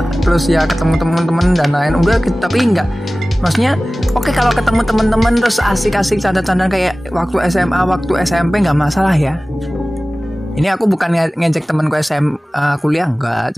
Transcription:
0.00 0.21 F#1 medium
0.00 0.19 E3 loud
0.00 2.13 F#3 medium
0.00 0.23 B3 medium
0.00 0.27 C#4 loud
0.00 2.13 C#4 medium
0.00 3.41 F#4 medium
0.00 6.55 B4 medium
0.00 5.95 A5 medium
0.13 closed hi-hat soft
0.19 1.85 E3 medium
0.19 closed hi-hat soft
0.23 0.93 F#1 medium
0.23 1.87 B3 medium
0.23 1.89 C#4 loud
0.23 kick loud
0.60 closed hi-hat medium
0.70 finger snap loud
0.70 closed hi-hat soft
0.94 kick medium
0.94 claves soft
1.17 closed hi-hat medium
1.41 kick loud
1.41 closed hi-hat medium
1.56 closed hi-hat soft
1.64 finger snap medium
1.87 2.36 G1 medium
1.87 2.10 E3 medium
1.87 2.11 B3 medium
1.87 2.12 C#4 medium
2.03 closed hi-hat soft
2.09 3.75 F#3 loud
2.09 3.77 A3 medium
2.09 closed hi-hat medium
2.13 3.79 B3 loud
2.13 kick loud
2.46 6.54 D3 medium
2.50 3.78 G2 medium
2.50 closed hi-hat medium
2.59 finger snap medium
2.59 closed hi-hat medium
2.84 kick medium
3.00 7.48 A4 medium
3.07 closed hi-hat medium
3.22 claves medium
3.31 kick loud
3.31 closed hi-hat medium
3.46 closed hi-hat medium
3.55 finger snap medium
3.77 3.97 F#3 medium
3.77 4.01 A3 medium
3.77 4.02 B3 loud
3.94 closed hi-hat soft
3.98 5.65 F#3 medium
4.02 4.76 G1 loud
4.02 5.67 A3 medium
4.02 5.69 B3 loud
4.02 kick loud
4.02 closed hi-hat medium
4.42 closed hi-hat medium
4.51 finger snap medium
4.51 closed hi-hat medium
4.74 5.21 D1 loud
4.74 kick medium
4.74 claves medium
4.89 closed hi-hat soft
4.98 closed hi-hat medium
5.22 kick medium
5.22 closed hi-hat medium
5.22 claves medium
5.37 closed hi-hat medium
5.46 finger snap loud
5.61 kick medium
5.61 claves soft
5.68 5.93 D1 medium
5.68 5.90 F#3 medium
5.68 5.91 A3 medium
5.68 5.92 B3 loud
5.84 closed hi-hat soft
5.90 9.73 B1 medium
5.90 7.56 D3 medium
5.90 10.64 B3 medium
5.90 closed hi-hat soft
5.94 7.58 A3 medium
5.94 7.60 C#4 loud
6.20 10.64 F#4 medium
6.32 10.64 C#5 medium
6.32 closed hi-hat soft
6.41 closed hi-hat soft
6.89 closed hi-hat medium
7.13 closed hi-hat medium
7.27 closed hi-hat soft
7.59 7.79 D3 medium
7.59 7.82 A3 medium
7.63 7.83 C#4 medium
7.75 closed hi-hat soft
7.80 9.47 D3 medium
7.80 9.49 A3 medium
7.85 9.51 C#4 loud
7.85 closed hi-hat soft
8.23 closed hi-hat medium
8.32 closed hi-hat soft
8.80 closed hi-hat medium
9.03 closed hi-hat medium
9.18 closed hi-hat soft
9.49 9.72 D3 medium
9.49 9.73 A3 medium
9.53 9.74 C#4 medium
9.66 closed hi-hat soft
9.71 10.64 A1 medium
9.71 10.64 G3 medium
9.71 10.64 A3 medium
9.71 10.64 B3 medium
9.71 closed hi-hat soft
9.79 10.64 C#4 loud
10.09 10.64 E4 medium
10.09 closed hi-hat soft
10.23 closed hi-hat soft
10.29 10.64 B4 medium

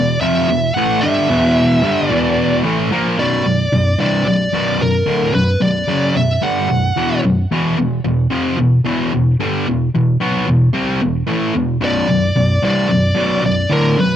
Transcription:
0.00 0.17 E2 medium
0.00 0.17 B2 medium
0.00 0.19 D5 medium
0.21 0.49 F2 medium
0.21 0.49 C3 medium
0.21 0.49 F3 loud
0.21 0.72 E5 loud
0.49 0.71 E2 medium
0.49 0.71 B2 medium
0.74 1.03 A2 medium
0.74 1.03 E3 medium
0.74 1.03 A3 loud
0.74 1.03 F#5 loud
1.01 1.29 G2 loud
1.01 1.30 D3 loud
1.01 1.30 G3 loud
1.01 2.06 E5 loud
1.30 1.83 E2 medium
1.30 1.84 B2 loud
1.30 1.84 E3 medium
1.83 2.10 G2 medium
1.83 2.10 D3 loud
1.83 2.11 G3 medium
2.06 2.60 D5 loud
2.10 2.64 E2 medium
2.10 2.64 B2 loud
2.10 2.64 E3 loud
2.64 2.91 A2 medium
2.64 2.91 E3 medium
2.64 2.91 A3 loud
2.91 3.18 A#2 medium
2.91 3.18 F3 medium
2.91 3.18 A#3 loud
3.18 3.44 B1 medium
3.18 3.44 F#2 medium
3.18 3.45 B2 medium
3.18 3.99 D5 medium
3.45 3.67 B1 medium
3.45 3.67 F#2 medium
3.72 3.94 B1 medium
3.72 3.94 F#2 medium
3.98 4.25 C2 medium
3.98 4.25 G2 medium
3.98 4.26 C3 medium
3.98 4.26 D5 medium
4.25 4.48 B1 medium
4.25 4.48 F#2 medium
4.25 4.83 D5 medium
4.53 4.78 B1 medium
4.53 4.79 F#2 medium
4.53 4.80 B2 medium
4.80 5.02 B1 medium
4.80 5.02 F#2 medium
4.80 5.34 A#4 medium
5.06 5.33 D2 medium
5.06 5.33 A2 medium
5.06 5.34 D3 medium
5.33 5.55 B1 medium
5.33 5.56 F#2 medium
5.33 5.59 B4 medium
5.60 5.83 B1 medium
5.60 5.83 F#2 medium
5.60 6.16 D5 medium
5.88 6.14 F#2 medium
5.88 6.14 C#3 medium
5.88 6.15 F#3 medium
6.14 6.37 B1 medium
6.14 6.37 F#2 medium
6.14 6.44 E5 loud
6.42 6.68 G2 medium
6.42 6.69 D3 medium
6.42 6.69 G3 medium
6.42 7.20 F#5 medium
6.70 6.91 B1 medium
6.70 6.91 F#2 medium
6.96 7.23 E2 medium
6.96 7.23 B2 medium
6.96 7.23 E3 medium
7.24 7.45 B1 medium
7.24 7.46 F#2 medium
7.51 7.76 E2 medium
7.51 7.77 B2 loud
7.51 7.78 E3 loud
7.78 7.99 E2 medium
7.78 7.99 B2 medium
8.04 8.26 E2 medium
8.04 8.26 B2 medium
8.30 8.57 F2 medium
8.30 8.58 C3 medium
8.30 8.58 F3 loud
8.57 8.80 E2 medium
8.57 8.80 B2 medium
8.85 9.11 E2 medium
8.85 9.12 B2 medium
8.85 9.12 E3 medium
9.13 9.35 E2 medium
9.13 9.35 B2 medium
9.40 9.66 G2 medium
9.40 9.66 D3 medium
9.40 9.67 G3 loud
9.67 9.89 E2 medium
9.67 9.89 B2 medium
9.95 10.16 E2 medium
9.95 10.16 B2 medium
10.20 10.45 B2 medium
10.20 10.47 F#3 medium
10.20 10.47 B3 medium
10.46 10.68 E2 medium
10.46 10.69 B2 medium
10.74 11.00 C3 medium
10.74 11.01 G3 loud
10.74 11.01 C4 medium
11.02 11.23 E2 medium
11.02 11.23 B2 medium
11.27 11.54 A2 medium
11.27 11.54 E3 medium
11.27 11.55 A3 loud
11.54 11.76 E2 medium
11.54 11.77 B2 medium
11.81 12.08 B1 medium
11.81 12.08 F#2 loud
11.81 12.08 B2 medium
11.81 12.63 D5 medium
12.09 12.31 B1 medium
12.09 12.31 F#2 medium
12.36 12.58 B1 medium
12.36 12.58 F#2 medium
12.62 12.89 C2 medium
12.62 12.89 G2 medium
12.62 12.90 C3 medium
12.62 13.45 D5 medium
12.89 13.11 B1 medium
12.89 13.12 F#2 medium
13.15 13.41 B1 medium
13.15 13.42 F#2 medium
13.15 13.43 B2 medium
13.43 13.65 B1 medium
13.43 13.66 F#2 medium
13.43 13.70 D5 medium
13.70 13.97 D2 medium
13.70 13.97 A2 medium
13.70 13.98 D3 medium
13.70 14.00 A#4 medium
13.98 14.16 B1 medium
13.98 14.16 F#2 medium
13.98 14.16 B4 medium

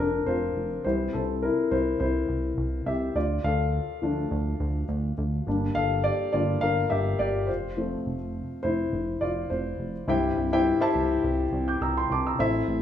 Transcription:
0.00 0.22 F1 loud
0.00 0.86 F3 soft
0.00 0.86 A3 soft
0.00 0.86 C4 medium
0.00 0.26 D4 medium
0.00 0.28 F4 medium
0.00 0.86 A4 medium
0.00 0.87 A#4 medium
0.00 0.26 C5 medium
0.26 0.50 F1 loud
0.26 0.68 F4 medium
0.26 0.67 C5 medium
0.56 0.79 F1 medium
0.84 1.09 C2 loud
0.84 3.12 E3 soft
0.84 3.12 G3 soft
0.84 1.14 C4 soft
0.84 1.12 E4 medium
0.84 1.14 C5 medium
1.13 1.49 C2 medium
1.13 1.21 C4 medium
1.13 1.20 A4 medium
1.42 1.70 E4 medium
1.42 1.72 A#4 medium
1.71 1.95 C2 medium
1.71 1.99 E4 medium
1.71 1.98 C5 medium
2.00 2.24 C2 loud
2.00 2.83 E4 medium
2.00 2.89 C5 medium
2.29 2.52 C2 loud
2.58 2.81 C2 loud
2.86 3.10 C2 loud
2.86 3.14 G4 medium
2.86 3.16 E5 medium
3.15 3.39 D2 medium
3.15 3.43 F4 medium
3.15 3.45 D5 medium
3.44 3.80 D2 loud
3.44 5.15 A4 medium
3.44 5.14 F5 medium
4.02 4.26 D2 medium
4.02 4.85 F3 medium
4.02 4.85 A3 soft
4.02 4.85 D4 medium
4.31 4.55 D2 loud
4.60 4.84 D2 loud
4.89 5.12 D2 loud
5.18 5.41 D2 medium
5.47 5.71 G1 loud
5.47 6.29 G3 medium
5.47 6.30 A#3 soft
5.47 6.30 D4 medium
5.75 6.11 G1 loud
5.75 6.03 A4 medium
5.75 6.02 F5 loud
6.04 6.32 G4 medium
6.04 6.31 D5 medium
6.33 6.57 G1 loud
6.33 6.59 G3 soft
6.33 6.59 A#3 soft
6.33 6.60 D4 medium
6.33 6.61 F4 medium
6.33 6.63 D5 medium
6.61 6.86 G1 loud
6.61 6.89 A#4 medium
6.61 6.91 F5 loud
6.90 7.15 G1 loud
6.90 7.18 G4 medium
6.90 7.17 E5 medium
7.19 7.50 G1 loud
7.19 7.47 G4 medium
7.19 7.49 D5 medium
7.47 7.96 F1 loud
7.47 8.60 F4 medium
7.47 8.59 C5 medium
7.77 8.16 F3 medium
7.77 8.16 A3 soft
7.77 8.16 C4 medium
8.06 8.42 F1 medium
8.63 8.88 F1 medium
8.63 9.18 E4 medium
8.63 9.23 C5 medium
8.93 9.17 F1 loud
9.21 9.46 F1 medium
9.21 9.49 F4 medium
9.21 9.48 D5 medium
9.50 9.74 F1 medium
9.50 9.92 F4 soft
9.50 9.91 C5 medium
9.79 10.03 F1 loud
10.08 10.32 C2 loud
10.08 10.91 G2 medium
10.08 10.46 E4 medium
10.08 10.47 G4 medium
10.08 10.47 C5 medium
10.08 10.47 E5 medium
10.08 10.47 G5 loud
10.37 10.72 C2 loud
10.52 10.78 E4 medium
10.52 10.78 G4 medium
10.52 10.78 C5 medium
10.52 10.78 E5 medium
10.52 10.78 G5 loud
10.81 11.44 E4 medium
10.81 11.45 G4 medium
10.81 11.45 C5 medium
10.81 11.45 E5 medium
10.81 11.45 A5 loud
10.95 11.18 C2 medium
11.24 11.47 C2 loud
11.53 11.76 C2 loud
11.68 11.82 D6 soft
11.68 11.81 G6 medium
11.81 12.05 C2 loud
11.81 11.96 A#5 medium
11.81 11.95 E6 medium
11.97 12.11 G5 medium
11.97 12.10 C6 medium
12.10 12.34 C2 medium
12.10 12.25 A5 medium
12.10 12.25 D6 medium
12.27 12.54 A#5 soft
12.27 12.53 E6 medium
12.39 12.63 A1 loud
12.39 12.77 C4 medium
12.39 12.77 E4 medium
12.39 12.78 A4 medium
12.39 12.78 C5 medium
12.39 12.78 E5 loud
12.68 12.81 A1 loud

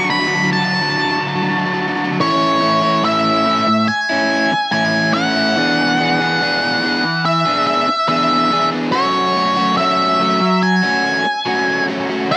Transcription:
0.04 0.11 D3 medium
0.04 0.12 F#3 medium
0.10 0.19 D3 medium
0.10 0.20 F#3 medium
0.10 0.49 B5 medium
0.20 0.27 D3 medium
0.20 0.27 F#3 medium
0.27 0.34 D3 medium
0.27 0.35 F#3 medium
0.35 0.42 D3 medium
0.35 0.43 F#3 medium
0.43 0.51 D3 medium
0.43 0.51 F#3 medium
0.51 0.57 D3 medium
0.51 0.59 F#3 medium
0.51 2.17 A5 medium
0.57 0.65 D3 medium
0.57 0.66 F#3 medium
0.65 0.73 D3 medium
0.65 0.73 F#3 medium
0.73 0.81 D3 medium
0.73 0.81 F#3 medium
0.81 0.87 D3 medium
0.81 0.89 F#3 medium
0.88 0.95 D3 medium
0.88 0.97 F#3 medium
0.97 1.04 D3 medium
0.97 1.04 F#3 medium
1.04 1.11 D3 medium
1.04 1.11 F#3 medium
1.12 1.19 D3 medium
1.12 1.19 F#3 medium
1.20 1.26 D3 medium
1.20 1.27 F#3 medium
1.27 1.35 D3 medium
1.27 1.35 F#3 medium
1.35 1.42 D3 medium
1.35 1.42 F#3 medium
1.43 1.50 D3 medium
1.43 1.50 F#3 medium
1.50 1.57 D3 medium
1.50 1.58 F#3 medium
1.58 1.66 D3 medium
1.58 1.65 F#3 medium
1.65 1.73 D3 medium
1.65 1.73 F#3 medium
1.74 1.80 D3 medium
1.74 1.81 F#3 medium
1.80 1.88 D3 medium
1.80 1.87 F#3 medium
1.88 1.95 D3 medium
1.88 1.96 F#3 medium
1.96 2.03 D3 medium
1.96 2.04 F#3 medium
2.04 2.11 D3 medium
2.04 2.12 F#3 medium
2.11 2.19 D3 medium
2.11 2.20 F#3 medium
2.20 3.02 A2 medium
2.20 2.61 E3 loud
2.20 2.61 A3 loud
2.20 2.62 C#4 loud
2.20 2.63 E4 loud
2.20 3.04 C#5 loud
2.62 3.03 E3 medium
2.62 2.83 A3 medium
2.62 2.82 C#4 medium
2.62 2.82 E4 medium
2.82 3.03 A3 medium
2.82 3.03 C#4 medium
2.82 3.05 E4 medium
3.03 3.88 A2 loud
3.03 3.45 E3 loud
3.03 3.45 A3 loud
3.03 3.46 C#4 loud
3.03 3.47 E4 loud
3.03 3.91 E5 loud
3.45 3.68 E3 medium
3.45 3.67 A3 medium
3.45 3.66 C#4 medium
3.45 3.67 E4 medium
3.67 muted overdriven electric guitar stroke medium
3.88 4.70 G#5 loud
4.09 4.52 A3 medium
4.09 4.51 C#4 medium
4.09 4.52 E4 medium
4.52 muted overdriven electric guitar stroke medium
4.72 5.54 A2 loud
4.72 5.14 E3 loud
4.72 5.14 A3 loud
4.72 5.15 C#4 loud
4.72 5.17 E4 loud
4.72 5.11 G#5 loud
5.14 5.56 E3 medium
5.14 5.37 A3 medium
5.14 5.36 C#4 medium
5.14 5.36 E4 medium
5.14 7.31 F#5 loud
5.36 5.56 A3 medium
5.36 5.55 C#4 medium
5.36 5.58 E4 medium
5.56 5.98 E3 loud
5.56 5.98 B3 loud
5.56 5.99 D4 loud
5.56 6.00 G#4 loud
5.98 6.41 E3 medium
5.98 6.21 B3 medium
5.98 6.20 D4 medium
5.98 6.18 G#4 medium
6.20 6.41 B3 medium
6.20 6.41 D4 medium
6.20 6.42 G#4 medium
6.41 6.82 E3 medium
6.41 6.82 B3 medium
6.41 6.83 D4 loud
6.41 6.84 G#4 loud
6.82 7.46 E3 medium
6.82 7.04 B3 medium
6.82 7.04 D4 loud
6.82 7.03 G#4 loud
7.04 muted overdriven electric guitar stroke medium
7.25 7.66 E5 loud
7.45 7.88 B3 medium
7.45 7.87 D4 medium
7.45 7.87 G#4 medium
7.67 8.07 E5 loud
7.88 muted overdriven electric guitar stroke medium
8.08 8.50 E3 loud
8.08 8.51 B3 loud
8.08 8.52 D4 loud
8.08 8.52 G#4 loud
8.08 8.69 E5 medium
8.51 8.91 E3 medium
8.51 8.73 B3 medium
8.51 8.72 D4 medium
8.51 8.71 G#4 medium
8.72 8.92 B3 medium
8.72 8.92 D4 medium
8.72 8.91 G#4 medium
8.92 9.35 F#3 loud
8.92 9.36 A3 loud
8.92 9.36 C#4 loud
8.92 9.37 F#4 loud
8.92 9.77 C#5 loud
9.35 9.78 F#3 medium
9.35 9.58 A3 medium
9.35 9.57 C#4 medium
9.35 9.56 F#4 loud
9.56 9.79 A3 medium
9.56 9.79 C#4 medium
9.56 9.80 F#4 medium
9.77 10.19 F#3 medium
9.77 10.20 A3 loud
9.77 10.20 C#4 loud
9.77 10.22 F#4 loud
9.77 10.65 E5 loud
10.20 10.84 F#3 medium
10.20 10.42 A3 medium
10.20 10.40 C#4 medium
10.20 10.40 F#4 medium
10.41 muted overdriven electric guitar stroke medium
10.63 11.86 G#5 loud
10.83 11.26 A3 medium
10.83 11.25 C#4 medium
10.83 11.24 F#4 medium
11.26 muted overdriven electric guitar stroke medium
11.46 11.87 F#3 loud
11.46 11.89 A3 loud
11.46 11.89 C#4 loud
11.46 11.90 F#4 loud
11.88 12.29 F#3 medium
11.88 12.12 A3 medium
11.88 12.10 C#4 medium
11.88 12.09 F#4 medium
12.10 12.31 A3 medium
12.10 12.29 C#4 medium
12.10 12.29 F#4 medium
12.30 12.37 D3 loud
12.30 12.37 A3 loud
12.30 12.37 D4 loud
12.30 12.37 F#4 loud
12.30 12.37 F#5 loud

